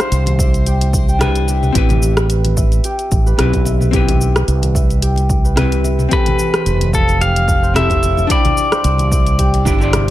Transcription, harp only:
Already playing: G4 F5
0.00 C5
0.39 E5
0.67 G4
1.09 G5
1.48 G4
1.75 G4
2.18 B4
2.57 E5
2.85 G4
3.27 B4
3.66 E5
3.93 G4
4.36 B4
4.75 E5
5.02 G4
5.45 B4
5.84 E5
6.11 G4
6.54 C5
6.93 F5
7.21 G4
7.63 C5
8.02 F5
8.30 G4
8.71 C5
9.11 E5
9.39 G4
9.81 C5

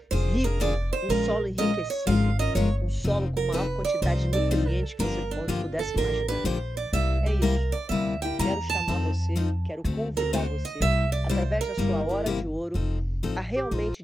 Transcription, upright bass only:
0.12 F1
1.09 A#1
2.07 G#1
2.55 G1
3.04 F1
4.02 C2
4.99 G1
5.48 G1
5.96 A1
6.44 A#1
6.93 C2
7.90 D2
8.39 E2
8.88 F2
9.84 D2
10.80 C2
11.77 G1
12.75 F1
13.23 A1
13.71 A#1

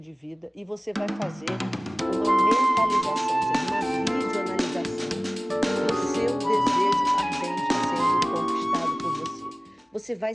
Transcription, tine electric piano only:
1.99 C4 E4 F4 A4
3.81 C4 E4 F4 A4
4.06 A#3 D4 F4 A4
5.50 A4 D5
5.63 F4 A#4
5.76 D4 G4
5.88 C#4 D4 F#4 G#4
7.70 C4 D4 F4 G#4
8.21 A#3 C#4 E4 G4
9.78 A5
10.05 E5

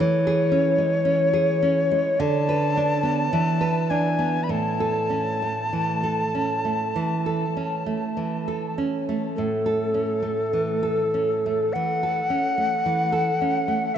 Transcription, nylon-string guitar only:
0.00 E3
0.27 G#4
0.52 C#4
0.78 G#3
1.05 C#4
1.33 G#4
1.63 C#4
1.91 G#3
2.20 D3
2.49 B4
2.77 D4
3.03 B3
3.33 E3
3.61 B4
3.91 D4
4.19 B3
4.49 A2
4.80 A4
5.10 C#4
5.42 A3
5.73 E3
6.03 A4
6.35 C#4
6.65 A3
6.96 E3
7.26 A4
7.57 C#4
7.86 A3
8.17 E3
8.48 A4
8.78 C#4
9.09 A3
9.38 A2
9.66 A4
9.94 C#4
10.22 A3
10.53 E3
10.83 A4
11.14 C#4
11.46 A3
11.75 E3
12.03 A4
12.30 C#4
12.58 A3
12.86 E3
13.12 A4
13.41 C#4
13.68 A3

